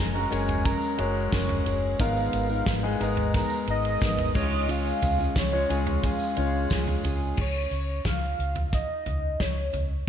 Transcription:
Already playing: F#1 G#3 C#4 F#4 G#4 A#4 A#5
0.14 G#3 C#4 F#4 A#4
0.30 F#1 F#3 G#3 C#4 F#4 G#4 A#4 C#5 G#5, ride, tambourine
0.48 floor tom, ride, tambourine
0.64 F#3 C#4 G#4 A#4 A#5, kick, ride, tambourine
0.82 tambourine
0.98 F#1 G#3 C#4 F#4 A#4 C#5, ride
1.32 F#1 F#3 C#4 G#4 A#4, kick, snare, ride, tambourine
1.49 floor tom
1.65 F#1 F#3 C#4 G#4 A#4, ride, tambourine
1.99 G#1 G#2 D#3 G#3 B3 D#4 A#4 F5, kick, ride, tambourine
2.17 tambourine
2.33 G#1, ride, tambourine
2.49 G#3 B3 D#4 A#4, tambourine
2.66 G#1, kick, snare, ride, tambourine
2.83 G#3 B3 D#4 G#4
2.99 G#1 G#3 B3 D#4 A#4 D#5, ride, tambourine
3.17 floor tom
3.34 G#3 B3 D#4 A#4 A#5, kick, snare, ride, tambourine
3.50 tambourine
3.67 G#1 D#5, ride
3.85 ride
4.01 G#1 G#3 B3 D#4 A#4, kick, snare, ride, tambourine
4.18 floor tom, tambourine
4.34 C#2 C#3 G#3 C#4 D#4 F4 G#4 C#5, kick, tambourine, crash
4.42 F4
4.68 C#3 G#3 C#4 F4 G#4 F5, ride, tambourine
4.86 tambourine
5.02 C#2, floor tom, ride, tambourine
5.19 C#4 F4 G#4, tambourine
5.36 C#2 C#5, kick, snare, ride, tambourine
5.52 G#3 C#4 F4 C#5
5.69 C#2 G#3 C#4 F4 G#4, ride, tambourine
5.87 floor tom, ride
6.03 G#3 C#4 F4 G#4 F5, kick, ride, tambourine
6.19 tambourine
6.36 C#2 G#3 C#4 F4 C#5, ride
6.70 C#2 G#3 C#4 F4 G#4, kick, snare, ride, tambourine
6.87 floor tom, tambourine
7.04 C#2 G#3 C#4 F4 G#4, ride, tambourine
7.37 C#2 C#5, kick, crash
7.71 C#2, closed hi-hat
8.05 C#2 F5, kick, snare, closed hi-hat
8.39 C#2, closed hi-hat
8.56 floor tom
8.72 D#5, kick, snare, closed hi-hat
9.06 C#2, closed hi-hat, floor tom
9.40 C#2 C#5, kick, snare, closed hi-hat
9.73 C#2, closed hi-hat, floor tom

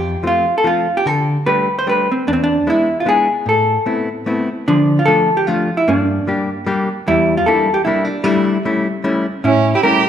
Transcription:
Already playing: F2 G4
0.23 F3 A3 C4 F4
0.27 F4
0.58 A4
0.64 F3 A3 C4 F4
0.97 G4
1.06 D3 A4
1.46 G3 A3 D4 G4 B4
1.79 C5
1.87 G3 A3 D4 G4 B4
2.12 C4
2.28 E2 D4
2.33 C4
2.44 D4
2.67 G#3 B3 D4 E4
3.00 F4
3.05 G#3 B3 D4 E4 G#4
3.46 A2 A4
3.86 A3 B3 C4 E4
4.26 A3 B3 C4 E4
4.68 D3 F3 D4
4.99 F4
5.06 F3 A3 D4 F4 A4
5.37 G4
5.47 F3 A3 D4 F4
5.77 E4
5.88 G2 A#3 D4
6.27 G3 A#3 D4 G4
6.66 G3 A#3 D4 G4
7.08 E2 G3 E4
7.37 F4
7.46 G3 A#3 D4 E4 A4
7.74 G4
7.85 G3 A#3 D4 E4
8.05 D4
8.24 G3 A3 D4 E4
8.65 G3 A3 C#4 E4
9.04 G3 A3 C#4 E4
9.44 A2 C#4 E4
9.75 E4 G4
9.83 G3 A3 C#4 E4 G4 A#4

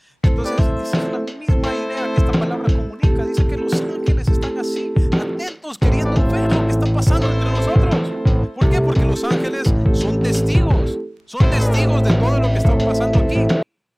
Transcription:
0.23 A3 C4 E4 A4 C5, kick, closed hi-hat
0.44 G4 B4 D5
0.58 A4 C5 E5, kick, closed hi-hat
0.93 cross-stick, snare, closed hi-hat
1.27 closed hi-hat
1.48 A3 C4 E4 A4 C5, kick
1.64 E4 A4 C5, closed hi-hat
1.97 A3 C4 E4 A4 C5, closed hi-hat
2.17 kick
2.33 cross-stick, snare, closed hi-hat
2.67 kick, closed hi-hat
3.02 A3 C4 E4 G4 A4, kick, closed hi-hat
3.37 kick, closed hi-hat
3.57 A3 C4 E4 G4 A4
3.72 cross-stick, snare, closed hi-hat
4.06 kick, closed hi-hat
4.27 A3 C4 E4 G4 A4, kick
4.43 closed hi-hat
4.76 closed hi-hat
4.96 kick
5.12 cross-stick, snare, closed hi-hat
5.48 closed hi-hat
5.81 A1 A3 C4 E4 A4 C5, kick, closed hi-hat
6.03 G4 B4 D5
6.16 A4 C5 E5, kick, closed hi-hat
6.51 cross-stick, snare, closed hi-hat
6.85 closed hi-hat
7.06 A1 A3 C4 E4 A4 C5, kick
7.21 E4 A4 C5, closed hi-hat
7.55 A3 C4 E4 A4 C5, closed hi-hat
7.76 A1, kick
7.91 cross-stick, snare, closed hi-hat
8.25 A1, kick, closed hi-hat
8.60 C2 A3 C4 E4 G4 A4, kick, closed hi-hat
8.95 C2, kick, closed hi-hat
9.15 A3 C4 E4 G4 A4
9.31 cross-stick, snare, closed hi-hat
9.65 A1, kick, closed hi-hat
9.85 A3 C4 E4 G4 A4, kick
10.01 closed hi-hat
10.21 snare
10.34 closed hi-hat
10.55 A1, kick
10.70 kick, snare
11.40 A1 A3 C4 E4 A4 C5, kick, closed hi-hat
11.60 D5
11.74 E5, closed hi-hat
12.10 cross-stick, snare, closed hi-hat
12.44 open hi-hat
12.64 A1 A3 C4 E4 A4 C5, kick
12.79 E5, closed hi-hat
13.13 A3 C4 E4 A4 C5, kick, closed hi-hat
13.36 A1 E5
13.49 cross-stick, snare, closed hi-hat

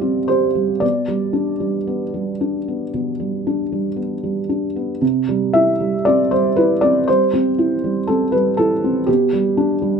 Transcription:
Already playing: G3 G4 D5
0.00 C4
0.28 G4 C5
0.55 G3
0.80 B2 D5
1.08 G3
1.33 D4
1.60 G3
1.87 B3
2.14 G3
2.41 D4
2.68 B3
2.94 B2
3.20 G3
3.47 D4
3.72 G3
3.96 B3
4.23 G3
4.49 D4
4.76 B3
5.02 C3
5.29 G3
5.53 E4 E5
5.80 G3
6.05 C4 D5
6.31 G3 C5
6.56 E4 B4
6.81 C4 D5
7.08 G3 C5
7.33 C4
7.59 E4
7.84 G3
8.07 C4 A4
8.32 G3 B4
8.57 E4 A4
8.84 C4
9.07 B2 G4
9.33 G3
9.57 D4
9.82 G3

